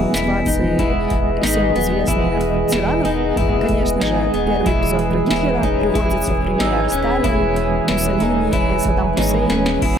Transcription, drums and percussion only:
0.14 snare, closed hi-hat
0.46 kick, closed hi-hat
0.79 kick, closed hi-hat
1.10 kick, closed hi-hat
1.43 snare, closed hi-hat
1.76 closed hi-hat
2.08 kick, closed hi-hat
2.41 closed hi-hat
2.72 snare, closed hi-hat
3.05 closed hi-hat
3.37 kick, closed hi-hat
3.69 kick, closed hi-hat
4.01 snare, closed hi-hat
4.34 closed hi-hat
4.66 kick, closed hi-hat
4.99 closed hi-hat
5.30 snare, closed hi-hat
5.63 kick, closed hi-hat
5.95 kick, closed hi-hat
6.27 kick, closed hi-hat
6.60 snare, closed hi-hat
6.92 closed hi-hat
7.24 kick, closed hi-hat
7.56 closed hi-hat
7.88 snare, closed hi-hat
8.20 closed hi-hat
8.53 kick, closed hi-hat
8.85 kick, closed hi-hat
9.17 snare, closed hi-hat
9.50 snare, closed hi-hat
9.66 snare
9.82 kick, crash

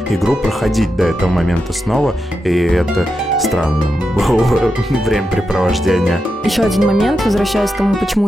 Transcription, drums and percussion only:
0.06 high bongo, claves
0.25 high bongo, high conga
0.44 high bongo, high conga, claves
0.63 high bongo, high conga
0.82 high bongo
1.00 low conga
1.19 high bongo, low bongo, low conga, claves
1.38 high bongo, low conga
1.56 high bongo, high conga
1.75 high conga, claves
1.94 high bongo, high conga
2.13 high conga
2.32 high bongo, high conga, low conga, claves
2.50 high conga, low conga
2.69 high bongo, low bongo, high conga
2.88 high conga
3.06 high bongo, claves
3.25 high bongo, high conga
3.44 high bongo, high conga, claves
3.63 high bongo, high conga
3.81 high bongo, high conga
4.00 high conga
4.18 high bongo, low bongo, high conga, claves
4.37 high bongo, high conga
4.56 high bongo, high conga
4.75 high conga, claves
4.94 high bongo, high conga
5.13 high conga
5.31 high bongo, high conga, low conga, claves
5.51 high conga, low conga
5.69 high bongo, low bongo, high conga
5.88 high conga
6.06 high bongo, high conga, claves
6.25 high bongo
6.44 low conga, claves
6.62 high bongo, low conga
6.82 low bongo
7.00 low bongo, low conga
7.19 low bongo, claves
7.37 low bongo, low conga
7.56 high bongo, high conga
7.75 high conga, claves
7.93 high bongo, high conga

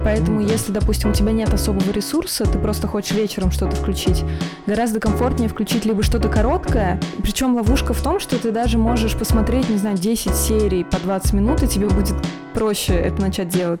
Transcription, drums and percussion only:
0.16 closed hi-hat, shaker
0.48 snare, closed hi-hat
0.80 kick, shaker
1.14 kick, closed hi-hat
1.46 kick, closed hi-hat, shaker
1.80 snare, closed hi-hat
2.14 shaker
2.45 kick, closed hi-hat
2.77 closed hi-hat, shaker
3.09 snare, closed hi-hat
3.41 shaker
3.75 closed hi-hat
4.07 kick, closed hi-hat, shaker
4.41 snare, closed hi-hat
4.74 shaker
5.06 closed hi-hat
5.38 closed hi-hat, shaker
5.70 snare, closed hi-hat
6.02 kick, shaker
6.36 kick, closed hi-hat
6.68 kick, closed hi-hat, shaker
7.02 snare, closed hi-hat
7.35 shaker
7.67 kick, closed hi-hat
7.98 closed hi-hat, shaker
8.31 snare, closed hi-hat
8.63 shaker
8.97 closed hi-hat
9.29 kick, closed hi-hat, shaker
9.63 snare, closed hi-hat
9.96 shaker
10.28 closed hi-hat
10.59 closed hi-hat, shaker
10.91 snare, closed hi-hat
11.24 kick, shaker
11.58 kick, closed hi-hat
11.89 kick, closed hi-hat, shaker
12.23 snare, closed hi-hat
12.57 shaker
12.88 kick, closed hi-hat
13.20 closed hi-hat
13.52 snare, closed hi-hat

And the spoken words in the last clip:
поэтому, ну, да. если, допустим, у тебя нет особого ресурса, ты просто хочешь вечером что-то включить, гораздо комфортнее включить либо что-то короткое, причем ловушка в том, что ты даже можешь посмотреть, не знаю, 10 серий по 20 минут, и тебе будет проще это начать делать,